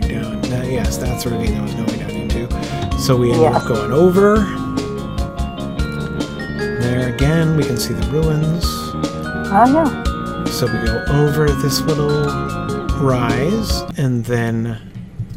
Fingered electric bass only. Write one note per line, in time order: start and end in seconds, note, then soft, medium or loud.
0.02 0.21 C#2 medium
0.33 0.51 C#2 medium
0.53 0.72 A#1 medium
0.73 1.01 C#2 medium
1.06 1.15 G#1 medium
1.25 1.48 F2 medium
1.46 1.74 C#2 medium
1.76 1.95 A#2 medium
1.98 2.07 G#1 medium
2.17 2.36 C#2 medium
2.50 2.69 C#2 medium
2.69 2.88 C#2 medium
2.92 3.19 C#2 medium
3.21 3.31 C#2 medium
3.42 3.61 C#2 medium
3.63 3.91 C#2 medium
3.94 4.16 G#1 medium
4.15 4.24 C#2 medium
4.36 4.63 G#1 loud
4.66 4.84 G#1 medium
4.86 5.05 C#2 medium
5.07 5.25 G#1 medium
5.39 5.47 C#2 medium
5.58 5.67 C#2 medium
5.79 6.06 D2 medium
6.09 6.18 D2 medium
6.29 6.47 D2 medium
6.49 6.76 D2 medium
6.79 6.99 F2 medium
6.99 7.09 D2 medium
7.21 7.48 F2 medium
7.52 7.70 F2 medium
7.71 7.89 D2 medium
7.92 8.10 F2 medium
8.22 8.32 D2 medium
8.42 8.52 D2 medium
8.63 8.90 D#2 medium
8.93 9.03 D#2 medium
9.13 9.32 D#2 medium
9.33 9.61 D#2 medium
9.64 9.85 A#1 medium
9.85 9.94 D#2 medium
10.05 10.32 A#1 loud
10.36 10.54 A#1 medium
10.56 10.74 D#2 medium
10.76 10.94 A#1 medium
11.07 11.16 D#2 loud
11.28 11.36 D#2 medium
11.48 11.74 C#2 medium
11.78 11.87 C#2 medium
11.98 12.16 C#2 medium
12.18 12.45 C#2 medium
12.48 12.70 G#1 medium
12.68 12.77 C#2 medium
12.89 13.16 G#1 loud
13.19 13.37 G#1 medium
13.39 13.57 C#2 medium
13.58 13.77 G#1 medium